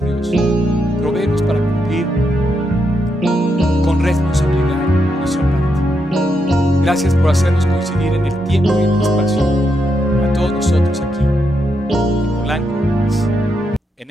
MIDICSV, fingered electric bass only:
0, 0, Header, 1, 3, 480
1, 0, Start_track
1, 0, Tempo, 722892
1, 473, Time_signature, 4, 2, 24, 8
1, 9139, End_track
2, 0, Start_track
2, 0, Title_t, "Fingered electric bass"
2, 0, Program_c, 0, 33
2, 0, Note_on_c, 0, 37, 80
2, 88, Note_off_c, 0, 37, 0
2, 237, Note_on_c, 0, 34, 88
2, 688, Note_off_c, 0, 34, 0
2, 837, Note_on_c, 0, 32, 78
2, 1288, Note_off_c, 0, 32, 0
2, 1436, Note_on_c, 0, 36, 91
2, 1653, Note_off_c, 0, 36, 0
2, 1796, Note_on_c, 0, 34, 81
2, 2013, Note_off_c, 0, 34, 0
2, 2396, Note_on_c, 0, 39, 106
2, 2848, Note_off_c, 0, 39, 0
2, 2876, Note_on_c, 0, 37, 93
2, 3094, Note_off_c, 0, 37, 0
2, 3236, Note_on_c, 0, 42, 83
2, 3344, Note_off_c, 0, 42, 0
2, 3596, Note_on_c, 0, 37, 90
2, 3928, Note_off_c, 0, 37, 0
2, 4317, Note_on_c, 0, 30, 100
2, 4534, Note_off_c, 0, 30, 0
2, 4676, Note_on_c, 0, 29, 89
2, 5128, Note_off_c, 0, 29, 0
2, 5276, Note_on_c, 0, 32, 84
2, 5493, Note_off_c, 0, 32, 0
2, 5636, Note_on_c, 0, 30, 94
2, 5755, Note_off_c, 0, 30, 0
2, 5755, Note_on_c, 0, 32, 101
2, 6208, Note_off_c, 0, 32, 0
2, 6236, Note_on_c, 0, 37, 101
2, 6688, Note_off_c, 0, 37, 0
2, 6716, Note_on_c, 0, 36, 88
2, 6933, Note_off_c, 0, 36, 0
2, 7076, Note_on_c, 0, 41, 79
2, 7184, Note_off_c, 0, 41, 0
2, 7436, Note_on_c, 0, 37, 82
2, 7768, Note_off_c, 0, 37, 0
2, 7916, Note_on_c, 0, 34, 97
2, 8368, Note_off_c, 0, 34, 0
2, 8517, Note_on_c, 0, 32, 82
2, 8968, Note_off_c, 0, 32, 0
2, 9117, Note_on_c, 0, 36, 94
2, 9139, Note_off_c, 0, 36, 0
2, 9139, End_track
3, 0, Start_track
3, 0, Title_t, "Muted fingered electric bass strokes"
3, 3477, Note_on_c, 9, 29, 44
3, 3543, Note_off_c, 9, 29, 0
3, 7316, Note_on_c, 9, 29, 44
3, 7382, Note_off_c, 9, 29, 0
3, 9139, End_track
0, 0, End_of_file